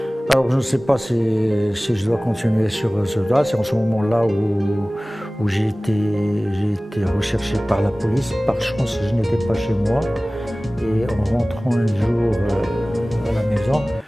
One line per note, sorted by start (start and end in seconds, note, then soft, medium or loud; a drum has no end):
0.00 2.07 C#3 medium
0.00 2.06 F3 medium
0.00 2.07 G3 medium
0.00 2.07 A#3 medium
0.00 2.08 C#4 medium
0.00 2.07 D#4 medium
0.00 2.09 D#4 medium
0.00 2.07 F4 medium
0.00 0.10 G4 medium
0.00 2.10 G4 medium
0.00 0.28 A#4 medium
0.00 2.08 A#4 medium
0.26 1.46 G4 medium
0.26 0.35 A#4 medium
0.44 0.51 A#4 medium
0.58 0.73 C5 medium
0.88 1.03 G4 medium
1.20 1.28 A#4 medium
1.37 1.44 A#4 medium
1.51 1.66 C5 medium
1.81 1.96 G4 medium
2.07 7.01 F3 medium
2.07 7.02 G#3 medium
2.12 7.02 D#3 medium
2.12 7.04 D#4 medium
2.12 7.03 F4 medium
2.12 2.21 G#4 medium
2.12 7.03 G5 medium
2.12 7.05 G5 medium
2.29 2.36 G#4 medium
2.43 2.58 C5 medium
2.74 2.89 G4 medium
2.74 3.35 A#4 medium
3.04 3.13 G#4 medium
3.22 3.29 G#4 medium
3.35 4.24 C5 loud
3.35 3.51 C5 medium
3.67 3.82 G4 loud
3.98 4.07 G#4 medium
4.15 4.22 G#4 medium
4.23 4.29 G#4 medium
4.29 4.60 G4 medium
4.29 4.44 C5 loud
4.60 4.75 G4 medium
4.60 6.41 G#4 medium
4.90 4.99 G#4 medium
5.07 5.15 G#4 medium
5.22 5.37 C5 medium
5.52 5.67 G4 medium
5.83 5.92 G#4 medium
6.00 6.07 G#4 medium
6.14 6.29 C5 loud
6.45 6.60 G4 medium
6.76 6.85 G#4 medium
6.93 7.00 G#4 medium
7.05 8.00 A#1 loud
7.05 14.01 C#3 medium
7.05 7.49 G#3 medium
7.05 14.01 G#3 medium
7.05 14.01 A#3 medium
7.05 7.50 C#4 medium
7.05 11.97 F4 medium
7.05 7.51 F4 medium
7.05 7.22 G#4 loud
7.05 7.51 A#4 loud
7.05 kick loud
7.05 open hi-hat soft
7.05 high conga medium
7.05 shaker soft
7.38 7.47 A#4 medium
7.38 shaker medium
7.50 9.49 G#3 loud
7.50 9.50 C#4 medium
7.55 9.51 F4 medium
7.55 7.62 A#4 medium
7.55 9.53 A#4 loud
7.55 open hi-hat medium
7.55 shaker soft
7.69 8.17 A#4 medium
7.69 7.84 C#5 medium
7.69 kick loud
7.69 cross-stick medium
7.69 mid tom medium
7.69 open hi-hat soft
7.69 shaker soft
8.00 8.13 F1 medium
8.00 8.15 G#4 medium
8.00 high conga medium
8.00 shaker medium
8.17 9.19 A#1 medium
8.17 8.30 G#4 medium
8.17 open hi-hat medium
8.17 low conga medium
8.17 shaker soft
8.30 8.40 A#4 medium
8.30 8.78 C5 loud
8.30 kick loud
8.30 open hi-hat soft
8.30 shaker soft
8.47 8.55 A#4 medium
8.47 mid tom medium
8.61 8.77 C#5 loud
8.61 cross-stick medium
8.61 shaker medium
8.78 9.23 C#5 loud
8.78 open hi-hat medium
8.78 high conga medium
8.78 shaker soft
8.92 9.08 G#4 loud
8.92 kick loud
8.92 open hi-hat soft
8.92 shaker soft
9.23 9.49 F1 loud
9.23 9.53 A#4 loud
9.23 9.32 A#4 medium
9.23 mid tom medium
9.23 shaker medium
9.40 9.48 A#4 medium
9.40 open hi-hat medium
9.40 shaker soft
9.52 10.47 A#1 loud
9.52 9.96 G#3 medium
9.52 9.97 C#4 medium
9.52 9.98 F4 medium
9.52 10.18 A#4 medium
9.52 9.99 A#4 loud
9.52 9.70 C#5 loud
9.52 kick loud
9.52 open hi-hat soft
9.52 high conga loud
9.52 shaker soft
9.85 10.00 G#4 loud
9.85 shaker medium
9.97 11.96 G#3 medium
9.97 11.97 C#4 medium
10.02 11.98 F4 medium
10.02 12.00 C#5 loud
10.02 mid tom medium
10.02 open hi-hat medium
10.02 shaker soft
10.16 11.36 G#4 medium
10.16 10.25 A#4 medium
10.16 kick loud
10.16 cross-stick medium
10.16 open hi-hat soft
10.16 shaker soft
10.33 10.40 A#4 medium
10.47 10.61 F1 medium
10.47 10.62 C#5 loud
10.47 high conga medium
10.47 shaker medium
10.64 11.09 A#1 medium
10.64 open hi-hat medium
10.64 low conga medium
10.64 shaker soft
10.78 10.93 G#4 medium
10.78 kick loud
10.78 mid tom medium
10.78 open hi-hat soft
10.78 shaker soft
11.09 11.34 C#2 loud
11.09 11.18 A#4 medium
11.09 cross-stick medium
11.09 shaker medium
11.26 11.33 A#4 medium
11.26 open hi-hat medium
11.26 high conga medium
11.26 shaker soft
11.39 11.53 F1 medium
11.39 11.55 C#5 loud
11.39 kick loud
11.39 open hi-hat soft
11.39 shaker soft
11.57 mid tom medium
11.71 11.86 G#4 loud
11.71 shaker medium
11.88 open hi-hat medium
11.88 shaker soft
11.99 12.94 A#1 loud
11.99 12.43 G#3 medium
11.99 12.45 C#4 medium
11.99 14.01 D#4 medium
11.99 12.45 F4 medium
11.99 12.10 A#4 medium
11.99 kick loud
11.99 open hi-hat soft
11.99 high conga loud
11.99 shaker soft
12.03 12.46 A#4 loud
12.18 12.26 A#4 medium
12.32 12.47 C#5 loud
12.32 mid tom medium
12.32 shaker medium
12.45 14.01 G#3 loud
12.45 14.01 C#4 loud
12.49 14.01 F4 medium
12.49 14.01 A#4 loud
12.49 open hi-hat medium
12.49 shaker soft
12.63 12.78 G#4 medium
12.63 13.26 A#4 medium
12.63 kick loud
12.63 cross-stick medium
12.63 open hi-hat soft
12.63 shaker soft
12.94 13.08 F1 medium
12.94 13.03 A#4 medium
12.94 high conga medium
12.94 shaker medium
13.11 14.01 A#1 medium
13.11 13.19 A#4 medium
13.11 mid tom medium
13.11 open hi-hat medium
13.11 low conga medium
13.11 shaker soft
13.25 13.70 C5 loud
13.25 13.40 C#5 loud
13.25 kick loud
13.25 open hi-hat soft
13.25 shaker soft
13.56 13.71 G#4 loud
13.56 cross-stick medium
13.56 shaker medium
13.72 14.01 C#5 loud
13.72 open hi-hat medium
13.72 high conga loud
13.72 shaker soft
13.87 13.96 A#4 medium
13.87 kick loud
13.87 mid tom medium
13.87 open hi-hat soft
13.87 shaker soft